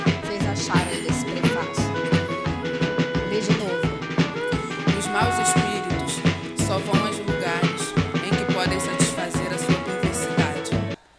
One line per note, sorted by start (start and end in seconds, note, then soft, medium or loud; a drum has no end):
0.05 0.23 F#2 loud
0.05 0.23 B3 medium
0.05 0.22 E4 loud
0.05 0.23 E4 medium
0.05 0.21 G#4 medium
0.05 0.23 B4 medium
0.05 snare loud
0.05 hi-hat pedal medium
0.22 0.40 B3 medium
0.22 0.39 E4 loud
0.22 0.40 E4 soft
0.22 0.40 G#4 medium
0.22 0.40 B4 medium
0.22 snare soft
0.40 0.57 G#2 medium
0.40 0.58 C#3 loud
0.40 0.57 E3 medium
0.40 0.58 B3 medium
0.40 0.58 E4 medium
0.40 0.56 G#4 loud
0.40 0.57 B4 loud
0.40 kick loud
0.40 snare soft
0.57 0.72 B3 medium
0.57 0.73 E4 medium
0.57 0.74 G#4 medium
0.57 0.74 B4 medium
0.57 snare soft
0.66 snare soft
0.73 0.91 E2 medium
0.73 0.91 B3 medium
0.73 0.92 E4 medium
0.73 0.90 G#4 medium
0.73 0.91 B4 medium
0.73 snare medium
0.73 hi-hat pedal medium
0.91 1.08 B3 soft
0.91 1.08 E4 medium
0.91 1.09 G#4 medium
0.91 1.09 B4 medium
0.91 snare soft
1.08 1.25 B2 loud
1.08 1.26 C#3 medium
1.08 1.26 E3 medium
1.08 1.26 B3 medium
1.08 1.26 E4 loud
1.08 1.24 G#4 medium
1.08 1.25 B4 medium
1.08 kick loud
1.08 snare soft
1.25 1.41 B3 soft
1.25 1.42 E4 soft
1.25 1.43 G#4 medium
1.25 1.43 B4 soft
1.25 muted upright bass stroke medium
1.25 snare soft
1.35 snare soft
1.42 1.60 A2 loud
1.42 1.60 B3 medium
1.42 1.61 E4 medium
1.42 1.58 G#4 medium
1.42 1.62 B4 loud
1.42 1.59 B4 medium
1.42 snare loud
1.42 hi-hat pedal medium
1.59 1.77 B3 soft
1.59 1.77 E4 medium
1.59 1.77 G#4 medium
1.59 1.78 B4 medium
1.59 1.79 C#5 loud
1.59 muted upright bass stroke medium
1.59 snare soft
1.77 1.94 G#2 medium
1.77 1.95 C#3 medium
1.77 1.95 E3 medium
1.77 1.95 B3 loud
1.77 1.95 E4 medium
1.77 1.93 G#4 loud
1.77 1.92 G#4 loud
1.77 1.93 B4 loud
1.77 kick loud
1.77 snare soft
1.93 2.09 B3 soft
1.93 2.11 E4 medium
1.93 2.11 G#4 medium
1.93 2.10 B4 loud
1.93 2.12 B4 medium
1.93 muted upright bass stroke medium
1.93 snare soft
2.03 snare soft
2.10 2.28 F#2 medium
2.10 2.28 B3 medium
2.10 2.29 E4 medium
2.10 2.26 G#4 medium
2.10 2.28 B4 loud
2.10 snare loud
2.10 hi-hat pedal medium
2.27 2.45 B3 soft
2.27 2.45 E4 soft
2.27 2.46 G#4 medium
2.27 2.46 B4 medium
2.27 2.47 C#5 loud
2.27 snare soft
2.45 2.62 E2 medium
2.45 2.63 C#3 medium
2.45 2.63 E3 medium
2.45 2.63 B3 medium
2.45 2.63 E4 medium
2.45 2.64 G#4 medium
2.45 2.61 G#4 medium
2.45 2.62 B4 medium
2.45 kick loud
2.45 snare soft
2.62 2.78 B3 soft
2.62 2.79 E4 soft
2.62 2.80 G#4 medium
2.62 2.79 B4 medium
2.62 2.81 B4 soft
2.62 snare soft
2.72 snare soft
2.79 2.97 C#2 loud
2.79 2.97 B3 medium
2.79 2.98 E4 medium
2.79 2.95 G#4 medium
2.79 3.47 B4 loud
2.79 2.97 B4 medium
2.79 snare medium
2.79 hi-hat pedal medium
2.96 3.13 B3 soft
2.96 3.14 E4 soft
2.96 3.14 G#4 medium
2.96 3.15 B4 medium
2.96 muted upright bass stroke medium
2.96 snare medium
3.14 3.31 B1 loud
3.14 3.32 B3 medium
3.14 3.32 D#4 loud
3.14 3.32 F#4 medium
3.14 3.30 G#4 medium
3.14 kick loud
3.14 snare soft
3.31 3.49 D#4 medium
3.31 3.48 F#4 medium
3.31 3.49 G#4 medium
3.31 muted upright bass stroke medium
3.31 snare soft
3.41 snare soft
3.48 3.66 A1 loud
3.48 3.66 B3 medium
3.48 3.66 D#4 medium
3.48 3.66 F#4 medium
3.48 3.64 G#4 medium
3.48 snare loud
3.48 hi-hat pedal medium
3.65 3.83 D#4 medium
3.65 3.82 F#4 soft
3.65 3.83 G#4 medium
3.65 3.85 B4 loud
3.65 muted upright bass stroke medium
3.65 snare soft
3.83 4.00 B1 medium
3.83 4.01 B3 medium
3.83 4.00 D#4 medium
3.83 4.01 F#4 medium
3.83 3.99 G#4 medium
3.83 4.00 A4 loud
3.83 kick loud
3.83 snare soft
4.00 4.18 D#4 soft
4.00 4.17 F#4 soft
4.00 4.20 G4 medium
4.00 4.18 G#4 soft
4.00 muted upright bass stroke medium
4.00 snare soft
4.09 snare soft
4.17 4.34 C#2 loud
4.17 4.35 B3 medium
4.17 4.35 D4 loud
4.17 4.35 D#4 medium
4.17 4.36 F#4 medium
4.17 4.33 G#4 medium
4.17 snare loud
4.17 hi-hat pedal medium
4.34 4.51 D#4 medium
4.34 4.51 F#4 soft
4.34 4.52 G#4 medium
4.34 4.54 B4 loud
4.34 snare soft
4.51 4.68 D#2 medium
4.51 4.69 B3 medium
4.51 4.69 D#4 loud
4.51 4.69 F#4 medium
4.51 4.67 G#4 medium
4.51 4.69 A4 loud
4.51 kick loud
4.51 snare soft
4.69 4.87 D#4 medium
4.69 4.85 F#4 soft
4.69 4.90 G4 loud
4.69 4.86 G#4 medium
4.69 muted upright bass stroke soft
4.69 snare soft
4.78 snare soft
4.85 5.03 E2 loud
4.85 5.03 B3 medium
4.85 5.06 D4 loud
4.85 5.03 D#4 medium
4.85 5.04 F#4 medium
4.85 5.02 G#4 medium
4.85 snare loud
4.85 hi-hat pedal medium
5.03 5.20 D#4 medium
5.03 6.05 F#4 loud
5.03 5.20 F#4 soft
5.03 5.21 G#4 medium
5.03 muted upright bass stroke medium
5.03 snare soft
5.20 5.37 F#2 medium
5.20 5.38 B3 medium
5.20 5.38 D#4 medium
5.20 5.39 F#4 medium
5.20 5.36 G#4 medium
5.20 kick loud
5.20 snare soft
5.37 5.56 D#4 soft
5.37 5.55 F#4 soft
5.37 5.55 G#4 medium
5.37 muted upright bass stroke medium
5.37 snare soft
5.47 snare soft
5.55 5.71 D#2 loud
5.55 5.73 B3 medium
5.55 5.73 D#4 medium
5.55 5.73 F#4 medium
5.55 5.71 G#4 medium
5.55 snare loud
5.55 hi-hat pedal loud
5.72 5.91 D#4 medium
5.72 5.91 F#4 medium
5.72 5.90 G#4 medium
5.72 snare soft
5.90 6.06 E2 loud
5.90 6.07 C#3 loud
5.90 6.07 E3 loud
5.90 6.08 B3 loud
5.90 6.08 E4 loud
5.90 6.05 G#4 loud
5.90 6.07 B4 loud
5.90 kick loud
5.90 snare soft
6.07 6.22 B3 medium
6.07 6.24 E4 medium
6.07 6.24 G#4 medium
6.07 6.25 B4 medium
6.07 snare soft
6.16 snare soft
6.23 6.41 F#2 medium
6.23 6.41 B3 medium
6.23 6.42 E4 medium
6.23 6.40 G#4 medium
6.23 6.41 B4 medium
6.23 snare loud
6.23 hi-hat pedal medium
6.41 6.58 B3 medium
6.41 6.59 E4 medium
6.41 6.59 G#4 medium
6.41 6.59 B4 medium
6.41 snare soft
6.59 6.75 G#2 medium
6.59 6.76 C#3 medium
6.59 6.76 E3 medium
6.59 6.77 B3 medium
6.59 6.76 E4 medium
6.59 6.74 G#4 medium
6.59 6.75 B4 medium
6.59 kick loud
6.59 snare soft
6.75 6.92 B3 soft
6.75 6.93 E4 medium
6.75 6.93 G#4 medium
6.75 6.94 B4 medium
6.75 snare soft
6.84 snare soft
6.93 7.10 A2 loud
6.93 7.11 B3 medium
6.93 7.11 E4 medium
6.93 7.09 G#4 medium
6.93 7.10 B4 medium
6.93 7.10 D5 loud
6.93 snare loud
6.93 hi-hat pedal loud
7.11 7.26 B3 medium
7.11 7.28 E4 medium
7.11 7.28 G#4 medium
7.11 7.28 B4 medium
7.11 snare soft
7.28 7.44 B2 loud
7.28 7.45 B3 medium
7.28 7.46 D#4 medium
7.28 7.45 F#4 medium
7.28 7.44 G#4 medium
7.28 7.46 B4 medium
7.28 kick loud
7.28 snare soft
7.45 7.64 D#4 medium
7.45 7.63 G#4 medium
7.45 7.62 A#4 medium
7.45 muted upright bass stroke soft
7.45 snare soft
7.49 7.62 F#4 soft
7.54 snare soft
7.62 7.78 G#2 medium
7.62 7.80 B3 medium
7.62 7.80 D#4 medium
7.62 7.80 F#4 medium
7.62 7.79 G#4 medium
7.62 7.79 A4 loud
7.62 snare medium
7.62 hi-hat pedal medium
7.79 7.97 D#4 medium
7.79 7.96 F#4 soft
7.79 7.96 G4 medium
7.79 7.97 G#4 medium
7.79 snare soft
7.96 8.13 F#2 loud
7.96 8.14 B3 medium
7.96 8.14 D#4 medium
7.96 8.14 F#4 medium
7.96 8.13 G#4 medium
7.96 8.13 A4 medium
7.96 kick loud
7.96 snare medium
8.14 8.32 D#4 soft
8.14 8.31 F#4 soft
8.14 8.31 G4 loud
8.14 8.31 G#4 medium
8.14 snare medium
8.31 8.48 D#2 loud
8.31 8.48 B3 medium
8.31 8.68 B3 loud
8.31 8.49 D#4 medium
8.31 8.49 F#4 medium
8.31 8.47 G#4 medium
8.31 snare loud
8.31 hi-hat pedal medium
8.48 8.66 D#4 medium
8.48 8.67 F#4 medium
8.48 8.65 G#4 medium
8.48 muted upright bass stroke medium
8.48 snare medium
8.65 8.82 E2 medium
8.65 8.83 C#3 medium
8.65 8.83 E3 medium
8.65 8.83 B3 medium
8.65 9.17 C#4 loud
8.65 8.83 E4 medium
8.65 8.81 G#4 loud
8.65 8.82 B4 loud
8.65 kick loud
8.65 snare soft
8.82 8.98 B3 soft
8.82 8.99 E4 soft
8.82 9.00 G#4 medium
8.82 9.00 B4 medium
8.82 muted upright bass stroke medium
8.82 snare soft
8.92 snare soft
8.99 9.17 B1 loud
8.99 9.17 B3 medium
8.99 9.17 E4 medium
8.99 9.17 B4 medium
8.99 snare loud
8.99 hi-hat pedal medium
9.17 9.33 B3 soft
9.17 9.25 E4 loud
9.17 9.34 E4 soft
9.17 9.34 G#4 medium
9.17 9.34 B4 soft
9.17 muted upright bass stroke medium
9.17 snare soft
9.33 9.51 C#2 medium
9.33 9.52 C#3 medium
9.33 9.51 E3 medium
9.33 9.52 B3 medium
9.33 9.51 C#4 medium
9.33 9.51 E4 medium
9.33 9.49 G#4 medium
9.33 9.50 B4 medium
9.33 kick loud
9.33 snare soft
9.50 9.71 B3 medium
9.50 9.66 B3 soft
9.50 9.67 E4 soft
9.50 9.68 G#4 soft
9.50 9.69 B4 soft
9.50 muted upright bass stroke medium
9.50 snare soft
9.60 snare soft
9.67 9.86 D#2 loud
9.67 9.85 B3 medium
9.67 9.86 C#4 loud
9.67 9.86 E4 medium
9.67 9.84 G#4 medium
9.67 9.85 B4 medium
9.67 snare loud
9.67 hi-hat pedal loud
9.85 10.03 B3 loud
9.85 10.03 B3 soft
9.85 10.03 E4 medium
9.85 10.03 G#4 medium
9.85 10.03 B4 soft
9.85 snare soft
10.02 10.20 E2 loud
10.02 10.20 F#3 medium
10.02 10.20 A3 medium
10.02 10.68 B3 loud
10.02 10.21 E4 loud
10.02 10.20 A4 medium
10.02 10.18 C#5 medium
10.02 kick loud
10.02 snare soft
10.19 10.37 E4 medium
10.19 10.38 A4 medium
10.19 10.37 C#5 medium
10.19 snare soft
10.29 snare soft
10.37 10.54 F#2 medium
10.37 10.55 F#3 medium
10.37 10.55 E4 medium
10.37 10.55 A4 medium
10.37 10.53 C#5 medium
10.37 snare loud
10.37 hi-hat pedal medium
10.54 10.71 E4 soft
10.54 10.72 A4 medium
10.54 10.72 C#5 medium
10.54 snare soft
10.71 10.89 G#2 medium
10.71 10.89 F#3 medium
10.71 10.89 A3 medium
10.71 10.89 E4 medium
10.71 10.89 A4 loud
10.71 10.87 C#5 loud
10.71 kick loud
10.71 snare soft
10.88 10.95 E4 soft
10.88 10.95 A4 soft
10.88 10.95 C#5 medium
10.88 snare soft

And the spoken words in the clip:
vocês acharam desse prefácio? Vou ler de novo. Lê de novo. Os maus espíritos só vão aos lugares em que podem satisfazer a sua perversidade